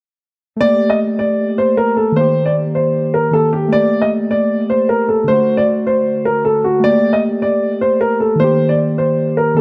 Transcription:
0.56 2.11 A3 medium
0.61 2.13 A#3 medium
0.61 0.88 D5 loud
0.65 2.16 G4 medium
0.90 0.98 D#5 medium
1.19 1.56 D5 medium
1.58 1.74 C5 medium
1.77 1.94 A#4 medium
1.97 2.13 A4 medium
2.12 3.29 D#3 medium
2.16 3.31 A#3 medium
2.16 2.44 C5 loud
2.21 3.33 G4 medium
2.46 2.54 D5 medium
2.75 3.11 C5 medium
3.14 3.30 A#4 medium
3.31 3.71 D#3 medium
3.31 3.71 A#3 soft
3.31 3.50 A4 medium
3.35 3.73 G4 medium
3.53 3.69 G4 medium
3.68 5.23 A3 medium
3.72 5.25 A#3 medium
3.72 4.00 D5 loud
3.77 5.27 G4 medium
4.02 4.10 D#5 medium
4.31 4.67 D5 medium
4.70 4.86 C5 medium
4.89 5.05 A#4 medium
5.08 5.25 A4 medium
5.24 6.79 D3 medium
5.24 5.55 C5 medium
5.28 6.79 A3 medium
5.33 6.83 F#4 medium
5.57 5.65 D5 medium
5.87 6.23 C5 medium
6.25 6.42 A#4 medium
6.45 6.61 A4 medium
6.64 6.81 F#4 medium
6.80 8.35 A3 medium
6.84 8.37 A#3 medium
6.84 7.11 D5 loud
6.88 8.39 G4 medium
7.13 7.21 D#5 medium
7.42 7.79 D5 medium
7.81 7.98 C5 medium
8.01 8.17 A#4 medium
8.20 8.37 A4 medium
8.36 9.52 D#3 medium
8.40 9.54 A#3 medium
8.40 8.67 C5 loud
8.44 9.56 G4 medium
8.69 8.77 D5 medium
8.98 9.35 C5 medium
9.37 9.54 A#4 medium
9.55 9.60 D#3 medium
9.55 9.60 A#3 soft
9.55 9.60 A4 medium

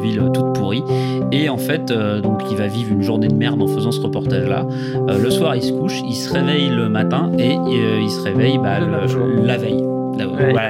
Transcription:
0.00 0.15 C4 medium
0.00 0.20 G4 medium
0.19 0.84 C3 loud
0.19 0.88 C4 medium
0.89 1.19 C3 medium
0.89 1.56 G4 medium
1.21 2.20 G3 medium
1.57 2.24 C4 medium
2.24 2.88 G3 loud
2.24 2.92 G4 medium
2.91 3.22 G3 medium
2.91 3.60 D4 medium
3.26 4.24 D3 medium
3.60 4.28 G4 medium
4.26 4.90 C3 medium
4.26 4.95 C4 medium
4.94 5.25 C3 medium
4.94 5.63 G4 medium
5.31 6.28 G3 loud
5.63 6.31 C4 medium
6.31 6.96 F3 loud
6.31 6.99 A4 medium
6.98 7.30 F3 medium
6.98 7.32 C4 medium
7.33 8.31 C4 medium
7.66 8.35 G4 medium
8.35 8.99 C3 loud
8.35 9.03 C4 medium
9.03 9.34 C3 loud
9.03 9.71 G4 medium
9.37 10.35 G3 loud
9.71 10.39 C4 medium
10.39 10.58 C3 loud
10.39 10.58 G4 medium

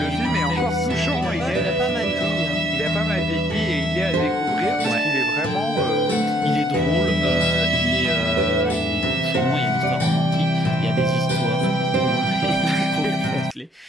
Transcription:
0.00 0.24 E2 medium
0.00 0.89 E3 medium
0.00 2.52 G3 medium
0.00 1.87 D4 soft
0.00 1.21 E4 medium
0.00 0.26 G5 medium
0.25 1.54 E2 medium
0.25 0.58 B5 loud
0.57 0.89 B4 medium
0.57 0.89 F#5 medium
0.90 2.19 E3 medium
0.90 1.36 A4 medium
0.90 1.20 E5 medium
1.21 1.55 E4 medium
1.21 1.55 D5 medium
1.54 2.85 E2 medium
1.54 3.81 E4 medium
1.54 1.71 B4 medium
1.54 3.50 E5 medium
1.88 5.38 D4 medium
2.03 2.49 D5 medium
2.21 3.49 E3 medium
2.53 4.22 G3 medium
2.86 4.22 E2 medium
3.18 3.49 B4 medium
3.50 4.13 E3 medium
3.50 3.96 A4 medium
3.50 4.20 E5 medium
3.82 4.14 E4 medium
4.13 5.44 D3 medium
4.13 6.70 D4 medium
4.13 5.13 F#4 medium
4.13 6.71 A4 soft
4.13 4.30 C5 medium
4.13 6.71 C5 medium
4.17 4.85 F#5 medium
4.17 6.72 A5 medium
4.47 4.78 A3 medium
4.63 5.09 D5 medium
4.79 6.08 A3 medium
4.79 tambourine medium
4.84 5.47 A5 medium
5.44 7.39 D3 medium
5.44 6.14 G5 medium
5.77 6.82 C4 medium
5.77 6.08 B4 medium
6.09 6.41 A3 medium
6.09 6.56 A4 medium
6.09 6.78 F#5 medium
6.09 tambourine medium
6.42 6.81 A3 medium
6.73 8.03 E2 medium
6.73 8.98 D4 medium
6.73 7.73 E4 medium
6.73 8.98 G4 medium
6.73 6.90 B4 medium
6.73 8.99 B4 soft
6.73 8.99 E5 medium
6.73 8.64 E5 loud
7.07 9.67 G3 medium
7.24 7.70 D5 medium
7.40 8.69 E3 medium
7.40 tambourine medium
7.73 9.35 E4 medium
8.05 9.09 E2 medium
8.37 9.09 D4 medium
8.37 8.68 B4 medium
8.65 8.74 F#5 medium
8.70 10.00 E3 medium
8.70 9.16 A4 medium
8.70 9.38 E5 medium
8.70 tambourine medium
9.01 9.33 C3 medium
9.01 11.58 C4 medium
9.01 11.58 G4 medium
9.01 11.59 B4 medium
9.06 11.60 E5 medium
9.34 10.64 C3 medium
9.34 10.32 E4 medium
9.34 9.50 C5 medium
9.34 10.03 F#5 loud
9.67 11.62 G3 medium
9.83 10.29 D5 medium
10.00 11.30 E3 medium
10.00 10.66 G5 medium
10.00 tambourine medium
10.32 11.94 E4 medium
10.65 11.93 C3 medium
10.65 13.51 G5 loud
10.97 11.28 C5 medium
11.29 12.59 E3 medium
11.29 11.76 B4 medium
11.29 tambourine medium
11.60 12.26 G3 medium
11.60 13.51 C4 medium
11.60 13.51 G4 medium
11.60 13.51 B4 medium
11.64 13.51 E5 medium
11.94 13.23 C3 medium
11.94 12.92 E4 medium
11.94 12.10 C5 medium
12.27 13.51 G3 medium
12.43 12.89 D5 medium
12.59 13.51 E3 medium
12.92 13.51 E4 medium
13.24 13.51 C3 medium

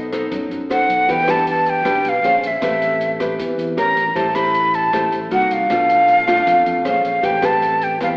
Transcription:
0.00 0.27 B1 medium
0.00 0.29 B3 medium
0.13 0.67 D#4 medium
0.13 0.67 A4 medium
0.13 0.68 C5 medium
0.13 cross-stick medium
0.13 closed hi-hat soft
0.32 0.49 F#2 medium
0.32 1.06 F#3 medium
0.32 kick medium
0.32 closed hi-hat medium
0.51 0.86 F#2 medium
0.51 closed hi-hat soft
0.70 1.07 D#4 medium
0.70 1.07 A4 soft
0.70 1.07 C5 medium
0.70 1.13 F#5 medium
0.70 cross-stick medium
0.70 closed hi-hat soft
0.89 1.07 B1 medium
0.89 closed hi-hat soft
1.08 1.81 E2 medium
1.08 1.83 E3 medium
1.08 1.20 D4 medium
1.08 1.20 G4 medium
1.08 1.20 B4 medium
1.08 1.32 G5 loud
1.08 kick medium
1.08 closed hi-hat medium
1.28 1.82 D4 medium
1.28 1.82 G4 medium
1.28 1.82 B4 medium
1.28 1.48 A5 medium
1.28 cross-stick medium
1.28 closed hi-hat soft
1.47 1.71 A5 medium
1.47 closed hi-hat soft
1.66 2.10 G5 medium
1.66 closed hi-hat soft
1.84 2.03 B1 medium
1.84 2.21 B2 medium
1.84 2.11 D4 medium
1.84 2.11 G4 medium
1.84 2.11 B4 medium
1.84 kick medium
1.84 cross-stick medium
1.84 closed hi-hat medium
2.04 2.22 B1 medium
2.04 closed hi-hat soft
2.09 2.49 F5 medium
2.23 2.41 A#1 medium
2.23 2.49 C#4 medium
2.23 2.49 G#4 soft
2.23 2.49 C5 medium
2.23 closed hi-hat soft
2.42 2.60 A#1 medium
2.42 closed hi-hat soft
2.47 3.22 E5 medium
2.61 3.35 A1 medium
2.61 3.37 A3 medium
2.61 3.17 C4 soft
2.61 3.17 G4 medium
2.61 3.17 B4 medium
2.61 kick medium
2.61 cross-stick medium
2.61 closed hi-hat medium
2.82 closed hi-hat soft
3.01 closed hi-hat soft
3.20 3.74 C4 medium
3.20 3.74 G4 medium
3.20 3.75 B4 medium
3.20 kick soft
3.20 cross-stick medium
3.20 closed hi-hat soft
3.38 3.57 E2 medium
3.38 3.75 E3 soft
3.38 kick medium
3.38 closed hi-hat medium
3.58 3.76 E2 medium
3.58 closed hi-hat soft
3.77 3.95 A1 medium
3.77 4.03 C#4 medium
3.77 4.03 G4 medium
3.77 4.03 A#4 medium
3.77 4.17 A#5 medium
3.77 cross-stick medium
3.77 closed hi-hat soft
3.97 4.15 A1 medium
3.97 kick soft
3.97 closed hi-hat soft
4.15 4.89 A1 medium
4.15 4.91 A3 soft
4.15 4.27 E4 medium
4.15 4.27 G4 medium
4.15 4.27 C5 medium
4.15 4.36 A5 medium
4.15 kick medium
4.15 closed hi-hat medium
4.35 4.90 E4 medium
4.35 4.90 G4 medium
4.35 4.90 C5 medium
4.35 4.76 B5 loud
4.35 cross-stick medium
4.35 closed hi-hat soft
4.54 closed hi-hat soft
4.74 5.13 A5 medium
4.74 closed hi-hat soft
4.92 5.11 A1 medium
4.92 5.29 A3 medium
4.92 5.18 E4 soft
4.92 5.19 G4 medium
4.92 5.19 C5 medium
4.92 kick medium
4.92 cross-stick medium
4.92 closed hi-hat medium
5.12 5.30 A1 medium
5.12 closed hi-hat soft
5.31 5.50 C2 medium
5.31 5.66 A#3 medium
5.31 5.67 D#4 soft
5.31 5.67 F#4 medium
5.31 5.54 F#5 medium
5.31 closed hi-hat soft
5.51 5.69 C2 medium
5.51 6.86 F5 medium
5.51 closed hi-hat soft
5.70 6.43 B1 medium
5.70 6.45 B2 medium
5.70 6.24 A3 medium
5.70 6.24 D4 soft
5.70 6.25 F4 medium
5.70 kick medium
5.70 cross-stick medium
5.70 closed hi-hat medium
5.90 closed hi-hat soft
6.08 closed hi-hat soft
6.27 6.82 A3 medium
6.27 6.82 D4 medium
6.27 6.82 F4 medium
6.27 cross-stick medium
6.27 closed hi-hat soft
6.46 6.65 F2 medium
6.46 6.83 B2 medium
6.46 kick medium
6.46 closed hi-hat medium
6.66 6.84 F2 medium
6.66 closed hi-hat soft
6.85 7.03 A#1 medium
6.85 7.22 C#4 soft
6.85 7.22 G#4 soft
6.85 7.22 C5 medium
6.85 7.04 F5 medium
6.85 cross-stick medium
6.85 closed hi-hat soft
7.05 7.22 A#1 medium
7.05 7.26 F5 medium
7.05 closed hi-hat soft
7.22 7.96 A1 medium
7.22 7.98 A3 soft
7.22 7.39 C4 soft
7.22 7.39 G4 medium
7.22 7.40 B4 medium
7.22 7.47 G5 medium
7.22 kick medium
7.22 closed hi-hat medium
7.42 7.97 C4 medium
7.42 7.97 G4 medium
7.42 7.97 B4 medium
7.42 7.85 A5 medium
7.42 cross-stick medium
7.42 closed hi-hat soft
7.62 closed hi-hat soft
7.82 8.02 G5 medium
7.82 closed hi-hat soft
8.00 8.16 E2 medium
8.00 8.16 E3 medium
8.00 8.16 C4 soft
8.00 8.16 G4 medium
8.00 8.16 B4 medium
8.00 8.09 F5 medium
8.00 kick medium
8.00 cross-stick medium
8.00 closed hi-hat medium

